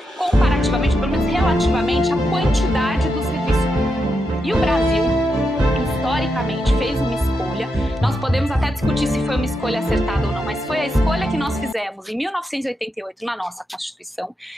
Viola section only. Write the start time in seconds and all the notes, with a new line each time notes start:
0.34 A4 C5
0.59 A4 C5
0.85 A4 C5
1.13 A4 C5
1.40 A4 C5
1.65 A4 C5
1.92 A4 C5
2.17 A4 C5
2.43 A4 C5
2.70 A4 C5
2.97 A4 C5
3.23 A4 C5
3.49 A4 C5
3.76 A4 C5
4.02 A4 C5
4.28 A4 C5
4.54 A4 C5
4.81 A4 C5
5.07 A4 C5
5.33 A4 C5
5.58 A4 C5
5.86 A4 C5
6.11 A4 C5
6.39 A4 C5
6.65 A4 C5
6.93 A4 C5
7.19 C5
8.01 D5
8.28 E5
8.83 A4 C5
9.11 A4 C5
9.36 A4 C5
9.62 A4 C5
9.87 A4 C5
10.15 A4 C5
10.42 A4 C5
10.68 A4 C5
10.94 A4 C5
11.21 A4 C5
11.48 A4 C5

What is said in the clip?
comparativamente, ou pelo menos relativamente, a quantidade do serviço público. E o Brasil historicamente fez uma escolha. Nós podemos até discutir se foi uma escolha acertada ou não, mas foi a escolha que nós fizemos em 1988 na nossa Constituição,